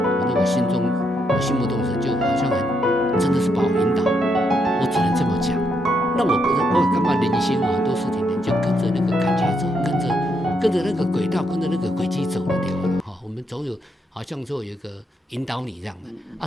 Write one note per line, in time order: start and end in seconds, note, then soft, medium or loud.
0.00 1.28 F#2 medium
0.00 1.33 A3 soft
0.00 0.22 B3 soft
0.00 1.34 A4 medium
0.00 0.04 B4 medium
0.00 1.29 C#5 medium
0.04 0.31 F#4 soft
0.04 0.36 B4 medium
0.22 0.46 B3 soft
0.36 0.62 F#3 soft
0.36 1.31 D5 medium
0.53 0.78 B3 soft
0.68 0.93 F#3 soft
0.84 1.09 B3 soft
1.00 1.25 F#4 soft
1.17 1.32 B3 soft
1.29 3.11 C#2 medium
1.29 2.23 C#5 medium
1.47 1.72 B3 soft
1.64 1.79 A3 soft
1.79 2.03 B3 soft
1.93 2.17 F4 soft
2.08 2.33 B3 soft
2.21 2.48 C#4 soft
2.21 2.53 F5 medium
2.39 2.63 B3 soft
2.51 2.78 C#4 soft
2.51 2.83 C#5 medium
2.69 2.93 B3 soft
2.83 3.09 F4 medium
2.83 3.14 B4 medium
3.00 3.15 B3 soft
3.13 4.93 F#2 medium
3.13 3.60 A4 medium
3.31 3.55 A3 soft
3.46 3.61 G#3 soft
3.59 3.86 A3 soft
3.59 3.75 G#4 medium
3.75 4.01 F#4 soft
3.75 4.06 A4 medium
3.92 4.16 A3 soft
4.06 4.31 C#4 medium
4.06 4.21 C#5 medium
4.21 4.47 A3 medium
4.21 4.37 E5 medium
4.35 4.61 C#4 soft
4.35 4.51 F#5 medium
4.50 4.76 A3 soft
4.50 4.66 G#5 medium
4.65 4.91 F#4 medium
4.65 4.96 A5 medium
4.82 4.97 A3 soft
4.95 6.70 F2 medium
4.95 5.84 G#5 medium
5.12 5.36 B3 soft
5.27 5.42 A3 soft
5.41 5.65 B3 soft
5.56 5.80 G#4 soft
5.71 5.95 B3 soft
5.85 6.10 B4 medium
5.85 6.30 C#6 medium
6.01 6.25 B3 soft
6.16 6.39 C#4 soft
6.29 6.54 B3 soft
6.29 6.44 D6 medium
6.44 6.69 G#4 soft
6.44 6.59 C#6 medium
6.60 6.75 B3 soft
6.60 6.74 A5 medium
6.70 8.45 F#2 medium
6.75 7.04 B5 medium
6.92 7.14 A3 soft
7.05 7.20 G#3 soft
7.05 7.34 A5 medium
7.21 7.43 A3 soft
7.33 7.57 A4 soft
7.33 7.62 G#5 medium
7.49 7.71 A3 soft
7.62 7.86 A4 soft
7.62 8.21 F#5 medium
7.78 8.00 A3 soft
7.93 8.16 C#4 soft
8.07 8.30 A3 soft
8.21 8.45 A4 soft
8.37 8.52 A3 soft
8.47 9.39 B1 medium
8.47 9.12 D5 medium
8.67 8.91 F#3 soft
8.82 8.97 E3 soft
8.98 9.22 F#3 soft
9.12 9.38 B4 soft
9.12 9.28 E5 medium
9.27 9.44 F#3 soft
9.27 9.44 G#5 medium
9.42 10.43 C#2 medium
9.42 9.76 F#5 medium
9.61 9.88 F3 soft
9.75 9.94 D3 soft
9.75 9.93 F5 medium
9.93 10.22 F3 soft
9.93 10.11 F#5 medium
10.10 10.40 G#4 soft
10.10 10.45 G#5 medium
10.29 10.46 F3 soft
10.44 12.47 F#2 soft
10.44 12.16 F#5 medium
10.64 10.91 F#3 soft
10.81 10.98 E3 soft
10.98 11.25 F#3 soft
11.14 11.41 A4 soft
11.31 11.58 F#3 soft
11.49 11.76 F#4 soft
11.65 11.92 F#3 soft
11.82 12.10 C#4 soft
11.99 12.28 F#3 soft
12.18 12.45 A4 soft
12.35 12.51 F#3 soft
12.47 12.79 F#1 soft
12.47 13.00 C#5 medium
12.51 12.81 F#2 soft
12.83 13.00 F#3 soft
12.83 13.00 C#4 soft
12.83 13.00 A#4 soft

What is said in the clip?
反正我心中我心目中的神就好像很，真的是把我引导，我只能这么讲。那我跟我干嘛人心啊，很多事情人就跟着那个感觉走，跟着跟着那个轨道，跟着那个轨迹走的对吧？了哈，我们总有好像说有一个引导你这样的啊。